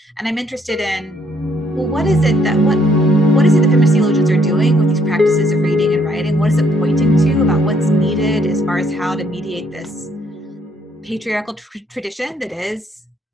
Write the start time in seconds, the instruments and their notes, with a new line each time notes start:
0.24 ambient pad E2
0.46 ambient pad D#3
0.54 ambient pad F#4
0.59 ambient pad C#4
0.69 synth bell A#4
0.98 ambient pad G#3
1.50 ambient pad A#4
5.19 synth bell G#4
5.64 ambient pad E2, synth bell G#4
5.80 ambient pad D#3
5.90 ambient pad G#3
6.05 ambient pad C#4
6.18 ambient pad F#4
6.31 ambient pad A#4